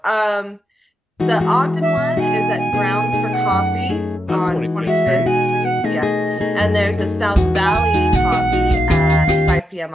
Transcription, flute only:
1.81 2.21 E5 medium
2.19 2.56 G#5 medium
2.58 3.35 G#5 medium
3.33 3.90 F#5 medium
4.88 5.28 E5 medium
5.27 5.66 G#5 medium
5.65 5.86 F#5 medium
5.85 6.99 D#5 medium
7.65 8.17 G#5 loud
8.16 8.75 F#5 medium
8.74 9.60 F5 medium

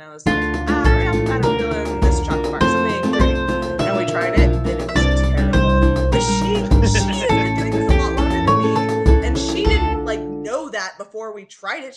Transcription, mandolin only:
0.27 0.85 F4 medium
0.85 1.40 A4 medium
1.43 2.60 A#4 medium
2.61 3.13 C5 medium
3.13 3.20 D5 medium
3.21 3.79 C5 medium
3.79 4.87 E5 medium
4.89 4.96 E5 medium
4.96 5.50 D5 medium
5.53 6.12 C5 medium
6.13 7.33 A#4 medium
7.29 7.90 A4 medium
7.90 8.17 G4 medium
8.18 8.47 A4 medium
8.48 8.75 C#5 medium
8.76 9.31 A4 medium
9.65 9.92 A4 medium

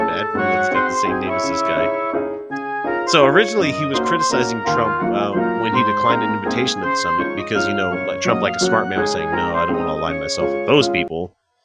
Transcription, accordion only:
0.00 0.36 A4 medium
0.37 0.87 F#4 medium
0.37 0.73 C#5 medium
0.74 1.09 C5 medium
1.10 1.28 G#4 medium
1.27 2.10 E4 medium
1.27 2.12 C#5 medium
2.51 2.88 G#4 medium
2.86 3.06 A#4 medium
3.07 3.23 C5 medium
3.23 3.59 C#5 medium
3.62 3.97 D#5 medium
3.94 4.02 C5 medium
4.04 4.17 C5 medium
4.19 4.29 C5 medium
4.32 4.67 A#4 medium
4.65 5.02 F4 medium
4.99 5.08 F#4 medium
5.20 5.25 G#4 medium
5.33 5.38 C5 medium
5.39 5.75 A#4 medium
5.75 6.11 C5 medium
6.09 6.46 A#4 medium
6.45 6.83 G#4 medium
6.82 7.19 C5 loud
7.19 7.39 C#5 medium
7.38 7.55 D#5 medium
7.55 7.92 F5 medium
7.92 8.28 C#5 medium
8.28 8.47 D#5 medium
8.47 8.64 F5 medium
8.64 9.00 F#5 medium
8.97 9.15 G#4 medium
9.17 9.34 G#4 medium
9.32 9.52 A#4 medium
9.54 9.71 C5 medium
9.73 10.10 D#5 medium
10.10 10.78 C#5 medium

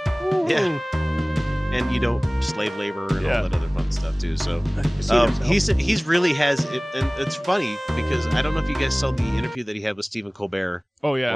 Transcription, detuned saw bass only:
0.93 1.38 D#2 medium
1.37 1.75 G1 loud
1.80 2.19 C2 medium
2.23 2.45 C2 loud
3.11 4.37 G1 loud
4.41 5.68 G1 loud
5.71 5.92 C2 medium
7.88 8.34 D#2 medium
8.32 8.71 G1 loud
8.75 9.14 C2 medium
9.18 9.40 C2 loud

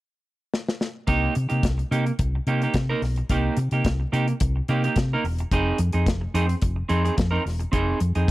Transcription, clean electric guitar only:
1.07 1.33 A#3 medium
1.07 1.34 D#4 medium
1.07 1.34 G4 loud
1.35 muted clean electric guitar stroke soft
1.49 1.64 A#3 soft
1.49 1.64 D#4 soft
1.49 1.64 G4 medium
1.78 muted clean electric guitar stroke soft
1.91 2.11 A#3 medium
1.91 2.06 D#4 medium
1.91 2.05 G4 medium
2.06 muted clean electric guitar stroke soft
2.20 muted clean electric guitar stroke soft
2.35 muted clean electric guitar stroke soft
2.48 2.63 A#3 medium
2.48 2.62 D#4 medium
2.48 2.62 G4 medium
2.63 2.75 A#3 medium
2.63 2.75 D#4 medium
2.63 2.76 G4 medium
2.89 3.02 A#3 medium
2.89 3.02 D#4 medium
2.89 3.03 A#4 loud
3.03 muted clean electric guitar stroke soft
3.18 muted clean electric guitar stroke soft
3.30 3.56 A#3 medium
3.30 3.56 D#4 medium
3.30 3.56 G4 medium
3.58 muted clean electric guitar stroke soft
3.73 3.87 A#3 medium
3.73 3.87 D#4 soft
3.73 3.87 G4 medium
4.00 muted clean electric guitar stroke soft
4.12 4.32 A#3 medium
4.12 4.28 D#4 medium
4.12 4.27 G4 medium
4.28 muted clean electric guitar stroke soft
4.41 muted clean electric guitar stroke soft
4.56 muted clean electric guitar stroke soft
4.69 4.84 A#3 medium
4.69 4.84 D#4 medium
4.69 4.83 G4 medium
4.84 4.96 A#3 soft
4.84 4.97 D#4 medium
4.84 4.98 G4 medium
4.99 muted clean electric guitar stroke soft
5.13 5.24 A#3 medium
5.13 5.24 D#4 medium
5.13 5.26 A#4 medium
5.25 muted clean electric guitar stroke soft
5.40 muted clean electric guitar stroke medium
5.52 5.78 C4 medium
5.52 5.78 D#4 medium
5.52 5.78 G#4 loud
5.80 muted clean electric guitar stroke soft
5.93 6.08 C4 soft
5.93 6.08 D#4 medium
5.93 6.08 G#4 medium
6.21 muted clean electric guitar stroke soft
6.34 6.54 C4 medium
6.34 6.48 D#4 medium
6.34 6.46 G#4 loud
6.47 muted clean electric guitar stroke soft
6.62 muted clean electric guitar stroke soft
6.76 muted clean electric guitar stroke soft
6.89 7.04 C4 medium
6.89 7.03 D#4 medium
6.89 7.03 G#4 medium
7.05 7.15 C4 soft
7.05 7.16 D#4 soft
7.05 7.16 G#4 medium
7.17 muted clean electric guitar stroke soft
7.31 7.43 C4 medium
7.31 7.44 D#4 medium
7.31 7.45 A#4 medium
7.44 muted clean electric guitar stroke soft
7.59 muted clean electric guitar stroke soft
7.72 7.98 C4 medium
7.72 7.99 D#4 medium
7.72 7.99 G#4 loud
8.01 muted clean electric guitar stroke soft
8.15 8.30 C4 soft
8.15 8.30 D#4 medium
8.15 8.30 G#4 medium

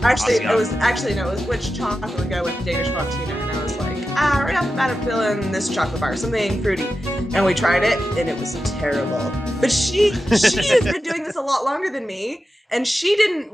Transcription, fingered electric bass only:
0.00 0.12 F#1 medium
0.29 0.64 G#2 medium
0.71 0.94 C#2 medium
1.10 1.44 C#2 loud
1.52 1.84 F#1 medium
1.91 2.03 F#1 loud
2.06 muted fingered electric bass stroke soft
2.18 2.41 C#2 loud
2.45 muted fingered electric bass stroke soft
2.60 2.93 B1 loud
2.99 3.33 C#2 medium
3.41 3.63 B1 medium
3.80 3.92 C#2 medium
4.07 muted fingered electric bass stroke soft
4.21 4.43 B1 medium
4.61 4.95 C#3 medium
5.02 5.25 F#2 medium
5.42 5.76 F#2 medium
5.83 6.16 B1 medium
6.23 6.35 B1 medium
6.50 6.72 G#1 loud
6.77 muted fingered electric bass stroke soft
6.91 7.24 F#1 loud
7.30 7.65 G#1 medium
7.72 7.94 F#1 medium
8.11 8.23 G#1 medium
8.38 muted fingered electric bass stroke soft
8.53 8.75 F#1 medium
8.92 9.27 G#2 medium
9.33 9.56 C#2 medium
9.72 10.07 C#2 medium
10.15 10.47 F#1 medium
10.54 10.66 F#1 loud
10.69 muted fingered electric bass stroke soft
10.81 10.94 C#2 loud

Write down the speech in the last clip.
Actually, it was actually no, it was which chocolate would go with Danish Fontina, and I was like, ah, right off the bat, I'm feeling this chocolate bar, something fruity. And we tried it, and it was terrible. But she she has been doing this a lot longer than me, and she didn't